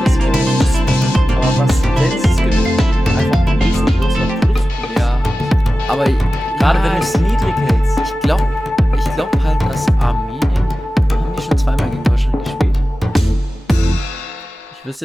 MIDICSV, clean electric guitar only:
0, 0, Header, 1, 2, 480
1, 0, Start_track
1, 0, Key_signature, -1, "major"
1, 0, Tempo, 545455
1, 54, Time_signature, 4, 2, 24, 8
1, 13161, End_track
2, 0, Start_track
2, 0, Title_t, "Clean electric guitar"
2, 0, Program_c, 0, 27
2, 46, Note_on_c, 0, 60, 100
2, 111, Note_off_c, 0, 60, 0
2, 173, Note_on_c, 0, 58, 101
2, 210, Note_off_c, 0, 58, 0
2, 294, Note_on_c, 0, 64, 77
2, 355, Note_off_c, 0, 64, 0
2, 413, Note_on_c, 0, 72, 77
2, 450, Note_off_c, 0, 72, 0
2, 531, Note_on_c, 0, 58, 80
2, 624, Note_off_c, 0, 58, 0
2, 654, Note_on_c, 0, 64, 75
2, 714, Note_off_c, 0, 64, 0
2, 773, Note_on_c, 0, 64, 70
2, 834, Note_off_c, 0, 64, 0
2, 894, Note_on_c, 0, 62, 74
2, 930, Note_off_c, 0, 62, 0
2, 1011, Note_on_c, 0, 72, 101
2, 1073, Note_off_c, 0, 72, 0
2, 1134, Note_on_c, 0, 58, 101
2, 1170, Note_off_c, 0, 58, 0
2, 1254, Note_on_c, 0, 60, 97
2, 1315, Note_off_c, 0, 60, 0
2, 1374, Note_on_c, 0, 48, 73
2, 1463, Note_off_c, 0, 48, 0
2, 1489, Note_on_c, 0, 60, 80
2, 1552, Note_off_c, 0, 60, 0
2, 1612, Note_on_c, 0, 67, 76
2, 1702, Note_off_c, 0, 67, 0
2, 1728, Note_on_c, 0, 64, 96
2, 1792, Note_off_c, 0, 64, 0
2, 1853, Note_on_c, 0, 62, 75
2, 1890, Note_off_c, 0, 62, 0
2, 1971, Note_on_c, 0, 65, 98
2, 2033, Note_off_c, 0, 65, 0
2, 2093, Note_on_c, 0, 64, 94
2, 2130, Note_off_c, 0, 64, 0
2, 2214, Note_on_c, 0, 69, 75
2, 2275, Note_off_c, 0, 69, 0
2, 2336, Note_on_c, 0, 77, 72
2, 2371, Note_off_c, 0, 77, 0
2, 2451, Note_on_c, 0, 64, 78
2, 2544, Note_off_c, 0, 64, 0
2, 2572, Note_on_c, 0, 69, 73
2, 2633, Note_off_c, 0, 69, 0
2, 2694, Note_on_c, 0, 69, 74
2, 2755, Note_off_c, 0, 69, 0
2, 2814, Note_on_c, 0, 67, 72
2, 2850, Note_off_c, 0, 67, 0
2, 2936, Note_on_c, 0, 77, 104
2, 2996, Note_off_c, 0, 77, 0
2, 3055, Note_on_c, 0, 64, 96
2, 3091, Note_off_c, 0, 64, 0
2, 3174, Note_on_c, 0, 65, 95
2, 3235, Note_off_c, 0, 65, 0
2, 3297, Note_on_c, 0, 53, 71
2, 3385, Note_off_c, 0, 53, 0
2, 3415, Note_on_c, 0, 65, 82
2, 3475, Note_off_c, 0, 65, 0
2, 3537, Note_on_c, 0, 72, 70
2, 3625, Note_off_c, 0, 72, 0
2, 3654, Note_on_c, 0, 69, 95
2, 3715, Note_off_c, 0, 69, 0
2, 3780, Note_on_c, 0, 67, 75
2, 3813, Note_off_c, 0, 67, 0
2, 13161, End_track
0, 0, End_of_file